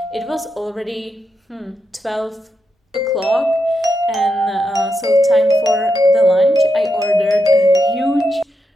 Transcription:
Already playing: F5
2.94 C5
3.22 E5
3.84 F5
4.14 G5
4.76 F5
5.04 C#5
5.50 D#5
5.66 F5
5.96 C#5
6.56 D#5
6.85 F5
7.02 D#5
7.31 D#5
7.46 C#5
7.75 F5
8.20 E5

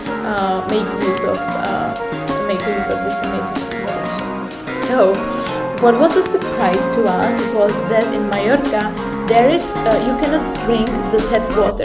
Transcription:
Already playing: D3 G#3 A#3 C#4 D4 F#4 G#4
0.06 D2 C#4 D4 F#4 G#4 A#4 C#5, kick, snare, closed hi-hat, tambourine
0.23 D4 G#4 D5
0.33 G#4
0.38 D4 F#4 G#4 C#5, kick, closed hi-hat, tambourine
0.55 muted clean electric guitar stroke
0.69 F#2 C#4 D4 F#4 G#4 A#4, muted clean electric guitar stroke, kick, closed hi-hat, tambourine
0.86 D4 G#4 C#5
1.00 A#2 C#5, snare, closed hi-hat, tambourine
1.17 muted clean electric guitar stroke, kick
1.33 D4 G#4 C#5 F5, closed hi-hat, tambourine
1.48 A#1, muted clean electric guitar stroke, snare
1.64 D#2 D#3 F#3 C#4 F4 F#4 A#4 C#5 F5, kick, closed hi-hat, tambourine
1.96 A#4, muted clean electric guitar stroke, closed hi-hat, tambourine
2.12 D#3 C#4 F4 F#4 G#4 C#5 F5
2.28 C#5, snare, closed hi-hat, tambourine
2.44 muted clean electric guitar stroke
2.59 G#2 C#4 F4 F#4 A#4 C#5 F5, kick, snare, closed hi-hat, tambourine
2.77 F#4 C#5 F#5
2.91 closed hi-hat, tambourine
3.08 muted clean electric guitar stroke, snare
3.23 F#2 C#4 F#4 A#4 C#5 F5, kick, closed hi-hat, tambourine
3.40 muted clean electric guitar stroke
3.55 A#4, snare, closed hi-hat, tambourine
3.71 A#2, muted clean electric guitar stroke, kick
3.87 G#1 F#4 C#5 D#5 F5, closed hi-hat, tambourine
4.03 A#1, muted clean electric guitar stroke, snare
4.18 C2 C3 A#3 C4 D#4 F#4 A#4 D#5, kick, closed hi-hat, tambourine
4.51 muted clean electric guitar stroke, snare, closed hi-hat, tambourine
4.67 C3 C4 D#4 F#4 A#4 C5 D#5
4.82 muted clean electric guitar stroke, snare, closed hi-hat, tambourine
4.99 muted clean electric guitar stroke
5.14 D#2 C3 D#4 F#4 A#4 C#5 D#5, kick, open hi-hat
5.30 F#4 A#4 F5
5.45 F1 F3 C4 D#4 F#4 A4 D#5, kick, closed hi-hat
5.49 C5
5.64 muted clean electric guitar stroke
5.78 A1 C4 D#4 F#4 G#4, muted clean electric guitar stroke, kick, closed hi-hat, tambourine
5.86 A4
5.95 F#4 A4 D#5
6.10 F2 A4, muted clean electric guitar stroke, snare, closed hi-hat, tambourine
6.26 muted clean electric guitar stroke, kick
6.42 D#2 F#4 A4 C5 D#5, kick, open hi-hat, tambourine
6.59 A1 F#4 A4 D#5, snare
6.72 A#1 C#3 G#3 A#3 C4 C#4 F4 G#4, kick, closed hi-hat, tambourine
6.76 G#4 C5
7.06 A#4, muted clean electric guitar stroke, snare, closed hi-hat, tambourine
7.21 A#2 C4 C#4 F4 G#4 C5
7.37 muted clean electric guitar stroke, snare, closed hi-hat, tambourine
7.55 muted clean electric guitar stroke
7.69 D#2 C4 C#4 F4 G#4 A#4 C5, kick, snare, closed hi-hat
7.86 C#4 G#4 C#5
8.01 C#4 G#4 C5, closed hi-hat
8.18 muted clean electric guitar stroke
8.32 C#2 C4 C#4 F4 G#4, muted clean electric guitar stroke, kick, closed hi-hat, tambourine
8.49 C#4 G#4 C5
8.64 G#4, snare, closed hi-hat, tambourine
8.81 F2, muted clean electric guitar stroke, kick
8.96 C2 C#4 G#4 A#4 C5, closed hi-hat, tambourine
9.12 C#2, muted clean electric guitar stroke
9.27 D#2 D#3 F#3 A#3 C#4 F4 F#4 C#5 F5, kick, closed hi-hat, tambourine
9.60 G#4, muted clean electric guitar stroke, snare, closed hi-hat, tambourine
9.75 D#3 A#3 C#4 F4 F#4 C#5 F5
9.91 muted clean electric guitar stroke, snare, closed hi-hat, tambourine
10.09 muted clean electric guitar stroke
10.22 F#2 A#3 C#4 F4 F#4 A#4 C#5 F5, kick, closed hi-hat, tambourine
10.40 F#4 C#5 F#5
10.54 G#1 G#3 A#3 C4 D#4 F#4 A#4 C5, kick, closed hi-hat, tambourine
10.71 muted clean electric guitar stroke, snare
10.87 C2 A#3 C4 D#4 F#4 G#4, muted clean electric guitar stroke, kick, closed hi-hat, tambourine
11.03 F#4 A#4 C5
11.18 G#2 C5, snare, closed hi-hat, tambourine
11.35 muted clean electric guitar stroke, kick
11.50 F2 F#4 A#4 C5 D#5, closed hi-hat, tambourine
11.65 C2, muted clean electric guitar stroke

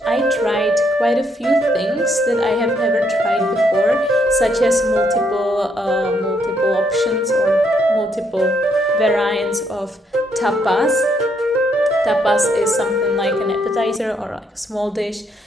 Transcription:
0.02 D5
0.18 C5
0.36 A#4
0.54 D5
1.43 E5
1.61 D5
1.68 C5
1.75 D5
1.97 C5
2.15 C5
2.33 A#4
2.50 A#4
2.68 C5
2.76 D5
3.02 E5
3.20 F5
3.37 G4 G5
3.56 E5
3.74 D5
3.91 D5
4.09 C5
4.26 C5
4.44 A#4
4.61 C5
4.96 F5
5.14 G4 G5
5.87 C5
6.03 A#4
6.19 A4 A#4
6.23 A4
6.38 A#4
6.57 C5
6.74 D5
6.92 A#4
7.09 A#4
7.28 C5
7.45 D5
7.64 E5
7.73 D5
7.78 E5
8.37 C5
8.63 D5
8.71 D5
8.89 C5
9.07 A#4
9.42 A#4
10.13 C5
10.32 A#4
10.49 A4
10.62 A#4 C5
10.67 A#4
10.83 C5
11.03 D5
11.20 A#4
11.38 A#4
11.55 C5
11.72 D5
11.91 E5
12.08 D5
12.27 C5
12.44 A#4
12.62 A4
12.73 C5
12.79 A#4
13.06 A#4
13.23 C5
13.32 G4

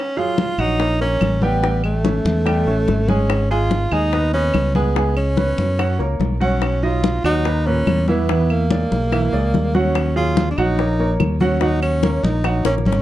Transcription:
Already playing: C#4
0.17 F#3 F4 G#4 F5, high conga
0.38 high bongo, high conga
0.58 A#1 F#3 D#4 F#4 F#5, high bongo, high conga, claves
0.80 A#3 A#4 C#5, high bongo, high conga
1.00 A#3 C#4 A#4 C#5, high bongo, high conga
1.21 A1, high bongo, low bongo, high conga, claves
1.42 G3 B3 G4 G5, high bongo, high conga
1.63 G3 G4 G5, high bongo, high conga
1.84 A3, high conga, claves
2.04 C#4 C#5 E5, high bongo, high conga
2.25 E2, high bongo, high conga
2.46 G3 G4 G5, high bongo, high conga, claves
2.66 A1 C#4 C#5 E5, high bongo, high conga
2.88 G#1, high bongo, low bongo, high conga
3.08 G#3 C#4 G#4 G#5, high bongo, high conga
3.30 high bongo, high conga, claves
3.51 G#3 F4 G#4 G#5, high conga
3.71 high bongo, high conga
3.91 D#2 G#3 D#4 G#4 G#5, high bongo, high conga, claves
4.13 B3 B4 D#5, high bongo, high conga
4.33 B3 C#4 B4 D#5, high bongo, high conga
4.54 C#2, high bongo, low bongo, high conga, claves
4.75 G#3 B3 G#4 G#5, high bongo, high conga
4.96 G#3 G#4 G#5, high bongo, high conga
5.17 C#4, high conga, claves
5.37 B3 B4 C#5, high bongo, high conga
5.58 F#2, high bongo, high conga
5.78 F#3 F#4 F#5, high bongo, high conga, claves
5.99 C#2 A#3 A#4 C#5, high bongo, high conga
6.20 B1, high bongo, low bongo, high conga
6.40 F#3 C#4 F#4 F#5, high bongo, high conga
6.62 high bongo, high conga, claves
6.83 F#3 D#4 F4 D#5, high conga
7.04 high bongo, high conga
7.24 D#2 F#3 D#4 F#4 F#5, high bongo, high conga, claves
7.45 A#3 A#4 B4, high bongo, high conga
7.66 A#2 C#4 A#4 B4, high bongo, high conga
7.87 E2, high bongo, low bongo, high conga, claves
8.08 E3 B3 E4 E5, high bongo, high conga
8.29 E3 E4 E5, high bongo, high conga
8.49 A#3, high conga, claves
8.71 G#3 G#4 D5, high bongo, high conga
8.92 B1, high bongo, high conga
9.12 E3 E4 E5, high bongo, high conga, claves
9.33 C#2 G#3 G#4 D5, high bongo, high conga
9.54 D#2, high bongo, low bongo, high conga
9.75 F#3 C#4 F#4 F#5, high bongo, high conga
9.95 high bongo, high conga, claves
10.16 F#3 F4 G#4 F5, high conga
10.37 high bongo, high conga
10.51 D4
10.58 A#1 F#3 D#4 F#4 F#5, high bongo, high conga, claves
10.79 A#3 A#4 C#5, high bongo, high conga
10.99 A#3 A#4 C#5, high bongo, high conga
11.20 D#2, high bongo, low bongo, high conga, claves
11.40 F#3 C#4 F#4 F#5, high bongo, high conga
11.61 F#3 D#4 F#4 F#5, high bongo, high conga
11.82 C#4, high conga, claves
12.03 A#3 A#4 C#5, high bongo, high conga
12.23 A#1 D#4, high bongo, high conga
12.44 F#3 F#4 F#5, high bongo, high conga, claves
12.65 A#1 A#3 C#4 A#4 C#5, high bongo, high conga
12.78 low bongo
12.85 G#1 C#4, high conga
12.92 low bongo

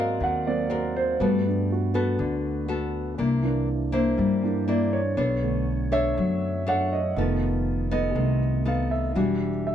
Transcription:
Already playing: G#2 F#3 G#3 A#3 C4 F#4 A#4 C5 D5 D#5 F5
0.20 D#2 D#3 F#5
0.46 F#3 A#3 C4 D5
0.70 C4 F#4 A#4
0.96 C5
1.20 G2 G3 A3 B3 F#4 A4 B4
1.46 D4
1.72 F#4
1.94 B3 F#4 A4 B4
2.19 D2 D3
2.68 B3 F#4 A4
3.18 C2 C3 A#3 D4 E4
3.43 E3 A#3 D4
3.92 A#3 D4 E4 C5
4.18 G2 G3
4.43 E3 A#3 D4
4.68 A#3 D4 E4 D5
4.93 C#5
5.17 B1 B3 D4 A4 C#5
5.43 D3 A3
5.92 D4 A4 C#5 E5
6.17 F#2 F#3
6.67 D4 A4 C#5 F#5
6.93 D#5
7.16 F1 D#3 F3 A3 B3 D#4 A4
7.91 B3 D#4 A4 D#5
8.15 C2 C3 D#3 A3 B3
8.65 B3 D#4 A4 F5
8.91 E5
9.15 E1 E3 G3 D4 F#4
9.67 E5

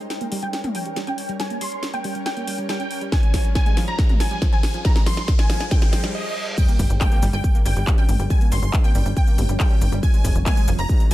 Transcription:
Already playing: riser
0.10 G5, snare, closed hi-hat
0.21 A#3, closed hi-hat
0.32 G3, open hi-hat
0.42 G3 G5, closed hi-hat
0.53 snare, closed hi-hat
0.64 A#3, closed hi-hat, mid tom
0.75 G3 G5, open hi-hat
0.86 G3, closed hi-hat
0.96 G3, snare, closed hi-hat
1.07 C#4 G5, closed hi-hat
1.18 open hi-hat
1.29 G3, closed hi-hat
1.40 G3 G#5, snare, closed hi-hat
1.50 A#3, closed hi-hat
1.61 G3 C6, open hi-hat
1.72 closed hi-hat
1.83 snare, closed hi-hat
1.94 A#3 G5, closed hi-hat
2.04 G3, open hi-hat
2.15 G3, closed hi-hat
2.26 G5, snare, closed hi-hat
2.37 A#3, closed hi-hat
2.47 G3, open hi-hat
2.58 G3, closed hi-hat
2.69 G3 G5, snare, closed hi-hat
2.80 C#4, closed hi-hat
2.91 open hi-hat
3.01 G3, closed hi-hat
3.12 F3 G#5, kick, snare, closed hi-hat
3.23 G#3, closed hi-hat
3.34 F3, kick, snare, open hi-hat
3.45 closed hi-hat
3.55 G#5, kick, snare, closed hi-hat
3.66 G#3, closed hi-hat
3.77 F3, snare, open hi-hat
3.88 F3 A#5, closed hi-hat
3.99 kick, snare, closed hi-hat
4.09 G#3, closed hi-hat, mid tom
4.20 F3 G#5, snare, open hi-hat
4.31 G3, closed hi-hat
4.42 F3, kick, snare, closed hi-hat
4.53 C4 G#5, closed hi-hat
4.63 snare, open hi-hat
4.74 F3, closed hi-hat
4.85 F3 A#5, kick, snare, closed hi-hat
4.96 G#3, snare, closed hi-hat
5.06 F3 C6, snare, open hi-hat
5.17 snare, closed hi-hat
5.28 kick, snare, closed hi-hat
5.39 G#3 G#5, snare, closed hi-hat
5.50 F3, snare, open hi-hat
5.60 F3, snare, closed hi-hat
5.71 G5, kick, snare, closed hi-hat, reverse cymbal
5.82 G#3, snare, closed hi-hat
5.93 F3, snare, open hi-hat
6.04 G3, snare, closed hi-hat
6.15 D#5
6.58 G3 G5, kick, closed hi-hat, crash, impact, shaker
6.68 A#3, closed hi-hat, shaker
6.79 G1 G3, kick, open hi-hat, shaker
6.90 G1, closed hi-hat, shaker
7.01 G5, kick, clap, closed hi-hat, mid tom, shaker
7.12 A#3, closed hi-hat, shaker
7.22 G1 G3, open hi-hat, shaker
7.33 G1 G3 G5, closed hi-hat, shaker
7.44 kick, closed hi-hat, shaker
7.55 A#3, closed hi-hat, shaker
7.65 G1 G3 G5, open hi-hat, shaker
7.76 G1 G3, closed hi-hat, shaker
7.87 G3, kick, clap, closed hi-hat, shaker
7.98 C#4 G5, closed hi-hat
8.09 G1, open hi-hat, mid tom, shaker
8.19 G1 G3, closed hi-hat, shaker
8.30 G3 G#5, kick, closed hi-hat, shaker
8.41 A#3, closed hi-hat, shaker
8.52 G1 G3 C6, open hi-hat, shaker
8.62 G1, closed hi-hat, shaker
8.73 kick, clap, closed hi-hat, shaker
8.84 A#3 G5, closed hi-hat, shaker
8.95 G1 G3, open hi-hat, shaker
9.06 G1 G3, closed hi-hat, shaker
9.17 G5, kick, closed hi-hat, shaker
9.27 A#3, closed hi-hat, shaker
9.38 G1 G3, open hi-hat, mid tom, shaker
9.49 G1 G3, closed hi-hat, shaker
9.60 G3 G5, kick, clap, closed hi-hat, shaker
9.71 C#4, closed hi-hat
9.81 G1, open hi-hat, shaker
9.92 G1 G3, closed hi-hat, shaker
10.03 F3 G#5, kick, closed hi-hat, shaker
10.14 G#3, closed hi-hat, shaker
10.25 F1 F3, kick, open hi-hat, shaker
10.35 F1, closed hi-hat, shaker
10.46 G#5, kick, clap, closed hi-hat, mid tom, shaker
10.57 G#3, closed hi-hat, shaker
10.68 F1 F3, open hi-hat, shaker
10.79 F1 F3 A#5, closed hi-hat, shaker
10.89 kick, closed hi-hat, shaker
11.00 G#3, closed hi-hat, shaker

